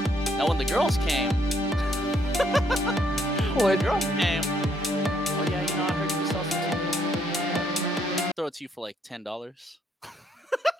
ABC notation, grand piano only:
X:1
M:4/4
L:1/8
Q:"Swing 16ths" 1/4=144
K:Cdor
V:1 name="Grand piano"
[Dd] [Gg]6- [Gg] | [Dd]3 [Ff]3 [Dd]2- | [Dd] [Dd]6- [Dd] | [Dd]3 [Ff] [Dd]3 [Ff] |
[Dd]3 [Ff] [Dd]3 [Ff] |]